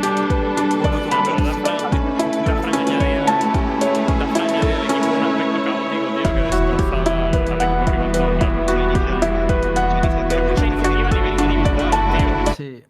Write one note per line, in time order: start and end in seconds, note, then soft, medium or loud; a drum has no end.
0.00 1.90 G1 medium
0.00 1.92 G3 medium
0.00 0.57 D4 medium
0.00 1.92 D4 medium
0.00 0.19 G4 medium
0.00 3.66 A4 medium
0.00 0.30 B4 medium
0.00 7.23 B4 medium
0.00 0.84 D5 medium
0.00 1.11 B5 medium
0.00 closed hi-hat medium
0.00 riser medium
0.17 closed hi-hat soft
0.30 0.56 B4 medium
0.30 kick medium
0.30 closed hi-hat soft
0.57 0.83 D4 medium
0.57 closed hi-hat medium
0.71 closed hi-hat soft
0.84 1.10 D5 medium
0.84 kick medium
0.84 closed hi-hat soft
1.11 1.37 B5 medium
1.11 closed hi-hat medium
1.25 closed hi-hat soft
1.38 1.64 D4 medium
1.38 kick loud
1.38 closed hi-hat soft
1.65 1.91 D5 medium
1.65 closed hi-hat medium
1.79 closed hi-hat soft
1.92 6.25 A3 medium
1.92 2.18 C#4 medium
1.92 kick loud
1.92 closed hi-hat soft
2.19 2.35 E4 medium
2.19 closed hi-hat medium
2.33 closed hi-hat soft
2.46 2.72 A4 medium
2.46 kick medium
2.46 closed hi-hat soft
2.59 7.80 E4 medium
2.73 2.99 C#4 loud
2.73 closed hi-hat medium
2.87 closed hi-hat soft
3.00 3.26 C#5 medium
3.00 kick medium
3.00 closed hi-hat soft
3.27 3.53 A5 loud
3.27 closed hi-hat medium
3.41 closed hi-hat soft
3.54 3.80 C#4 medium
3.54 kick loud
3.54 closed hi-hat soft
3.81 4.07 C#5 medium
3.81 closed hi-hat medium
3.87 7.42 C#5 medium
3.95 closed hi-hat soft
4.08 4.34 C#4 medium
4.08 kick medium
4.08 closed hi-hat soft
4.35 4.51 E4 medium
4.35 closed hi-hat medium
4.49 closed hi-hat soft
4.62 4.88 A4 medium
4.62 kick medium
4.62 closed hi-hat soft
4.89 5.15 C#4 loud
4.89 closed hi-hat medium
5.03 closed hi-hat soft
6.25 10.55 E1 medium
6.25 10.57 E3 medium
6.25 6.50 E4 medium
6.25 kick medium
6.25 closed hi-hat soft
6.25 impact medium
6.52 6.67 F#4 medium
6.52 closed hi-hat medium
6.61 11.71 B3 medium
6.79 7.05 G4 medium
6.79 kick loud
6.79 closed hi-hat soft
6.88 10.57 G3 medium
7.06 7.32 E4 loud
7.06 closed hi-hat medium
7.33 7.59 B4 medium
7.33 kick loud
7.33 closed hi-hat soft
7.47 closed hi-hat soft
7.60 7.86 F#5 loud
7.60 closed hi-hat medium
7.78 12.56 F#4 medium
7.87 8.13 E4 medium
7.87 kick loud
7.87 closed hi-hat soft
8.14 8.40 B4 medium
8.14 closed hi-hat medium
8.41 8.67 E4 medium
8.41 kick loud
8.41 closed hi-hat soft
8.68 8.83 F#4 medium
8.68 closed hi-hat medium
8.95 9.21 G4 medium
8.95 kick loud
8.95 closed hi-hat soft
9.22 9.48 E4 loud
9.22 closed hi-hat medium
9.49 9.75 B4 loud
9.49 kick loud
9.49 closed hi-hat soft
9.63 closed hi-hat soft
9.76 10.02 F#5 loud
9.76 closed hi-hat medium
10.03 10.29 E4 medium
10.03 kick loud
10.03 closed hi-hat soft
10.30 10.56 B4 medium
10.30 closed hi-hat medium
10.57 12.56 F#1 medium
10.57 12.56 D3 medium
10.57 10.83 D4 medium
10.57 kick loud
10.57 closed hi-hat soft
10.84 11.00 F#4 medium
10.84 closed hi-hat medium
11.06 12.56 A3 medium
11.11 12.56 E4 medium
11.11 11.37 A4 medium
11.11 kick loud
11.11 closed hi-hat soft
11.38 11.64 D4 loud
11.38 closed hi-hat medium
11.65 11.91 D5 medium
11.65 kick loud
11.65 closed hi-hat soft
11.79 closed hi-hat soft
11.92 12.18 A5 loud
11.92 closed hi-hat medium
12.19 12.45 D4 medium
12.19 kick loud
12.19 closed hi-hat soft
12.46 12.56 D5 medium
12.46 closed hi-hat medium